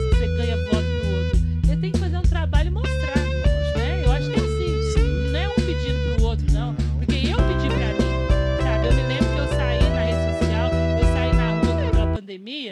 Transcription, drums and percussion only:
0.12 kick, closed hi-hat
0.43 closed hi-hat
0.72 snare, closed hi-hat
1.03 closed hi-hat
1.33 kick, closed hi-hat
1.64 kick, closed hi-hat
1.94 snare, closed hi-hat
2.24 kick, closed hi-hat
2.54 kick, closed hi-hat
2.85 closed hi-hat
3.15 snare, closed hi-hat
3.45 kick, closed hi-hat
3.77 closed hi-hat
4.06 kick, closed hi-hat
4.37 snare, closed hi-hat
4.67 closed hi-hat
4.97 kick, closed hi-hat
5.28 closed hi-hat
5.57 snare, closed hi-hat
5.89 closed hi-hat
6.18 kick, closed hi-hat
6.48 kick, closed hi-hat
6.78 snare
7.08 snare
7.24 snare
7.39 kick, crash
7.69 closed hi-hat
7.99 snare, closed hi-hat
8.30 kick, closed hi-hat
8.60 closed hi-hat
8.90 kick, closed hi-hat
9.20 snare, closed hi-hat
9.51 closed hi-hat
9.81 kick, closed hi-hat
10.11 closed hi-hat
10.41 snare, closed hi-hat
10.72 closed hi-hat
11.02 kick, closed hi-hat
11.33 kick, closed hi-hat
11.63 snare, closed hi-hat
11.93 kick, closed hi-hat

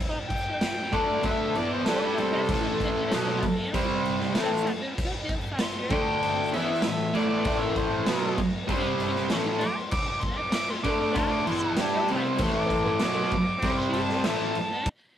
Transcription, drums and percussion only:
0.30 kick, crash
0.61 snare, crash
0.93 kick, crash
1.23 kick, crash
1.55 crash
1.86 snare, crash
2.18 crash
2.49 kick, crash
2.80 kick, crash
3.12 snare, crash
3.43 kick, crash
3.74 kick, crash
4.05 crash
4.20 snare
4.35 snare, crash
4.67 crash
4.98 kick, crash
5.29 kick, crash
5.59 snare, crash
5.90 kick, crash
6.23 crash
6.53 crash
6.82 snare, crash
7.15 crash
7.45 kick, crash
7.76 kick, crash
8.07 snare, crash
8.38 kick, crash
8.69 kick, crash
9.00 crash
9.16 snare
9.30 snare, crash
9.61 crash
9.91 kick, crash
10.21 kick, crash
10.52 snare, crash
10.84 kick, crash
11.15 kick, crash
11.47 crash
11.77 snare, crash
12.08 crash
12.38 kick, crash
12.70 kick, crash
13.00 snare, crash
13.31 kick, crash
13.62 kick, crash
13.93 crash
14.09 snare
14.24 snare, crash
14.55 crash
14.86 kick, crash

